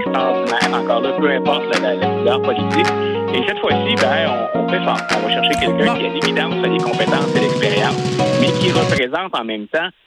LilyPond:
<<
  \new Staff \with { instrumentName = "Soft synth lead" } { \time 4/4 \key fis \major \tempo 4 = 107 cis''8. ais'8. cis''8 ais'4. gis'8~ | gis'8. gis'8. ais'8 gis'8 b'8 cis''8 dis''8 | eis''2 cis''8 ais'8 gis'8 fis'8~ | fis'8 ais'8 b'8 gis'8 fis'8 cis''8 b'8 cis''8 | }
  \new Staff \with { instrumentName = "Synth keys" } { \time 4/4 \key fis \major <fis cis' dis' ais'>8. r16 <fis cis' dis' ais'>8. r16 <fis cis' dis' ais'>8. r16 <fis cis' dis' ais'>8 <gis, fis gis cis' gis'>8~ | <gis, fis gis cis' gis'>16 r16 <gis, fis gis cis' gis'>4. r8 <gis, fis gis cis' gis'>4 r8 | <eis ais cis' ais'>8. r16 <eis ais cis' ais'>8. r16 <eis ais cis' ais'>8. r16 <eis ais cis' ais'>8 r16 <eis ais cis' ais'>16 | r8 <fis b dis' b'>4. r8 <fis b dis' cis''>4 r8 | }
  \new Staff \with { instrumentName = "Clean electric guitar" } { \time 4/4 \key fis \major r16 <fis ais dis' fis'>16 <fis ais dis' fis'>16 r16 <fis ais dis' fis'>16 r8 <fis ais dis' fis'>16 r8 <fis ais dis' fis'>16 <fis ais dis' fis'>16 r8 <fis gis cis' fis'>16 <fis gis cis' fis'>16 | r16 <fis gis cis' fis'>16 <fis gis cis' fis'>16 r16 <fis gis cis' fis'>16 r8 <fis gis cis' fis'>16 r8 <fis gis cis' fis'>16 <fis gis cis' fis'>16 r8 <fis gis cis' fis'>16 r16 | r16 <eis ais cis' eis'>16 <eis ais cis' eis'>16 r16 <eis ais cis' eis'>16 r8 <eis ais cis' eis'>16 r8 <eis ais cis' eis'>16 <eis ais cis' eis'>16 r8 <eis ais cis' eis'>16 <eis ais cis' eis'>16 | r16 <fis b dis' fis'>16 <fis b dis' fis'>16 r16 <fis b dis' fis'>16 r8 <fis b dis' fis'>16 r8 <fis b dis' fis'>16 <fis b dis' fis'>16 r8 <fis b dis' fis'>16 r16 | }
  \new DrumStaff \with { instrumentName = "Drums" } \drummode { \time 4/4 r8. hc16 hc4 r4 hc4 | r8. hc16 hc4 r4 hc4 | r8. hc16 hc4 r4 hc4 | sn32 sn32 sn32 sn32 sn32 sn32 sn32 sn32 sn32 sn32 sn32 sn32 sn32 sn32 sn32 sn32 sn32 sn32 sn32 sn32 sn32 sn32 sn32 sn32 sn32 sn32 sn32 sn32 sn32 sn32 sn16 | }
>>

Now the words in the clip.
extraordinaire. Encore là, peu importe la, la- la couleur politique. Et cette fois-ci, ben, on, on fait fort. On va chercher quelqu'un Bon. qui, à l'évidence, a les compétences et l'expérience, mais qui représente en même temps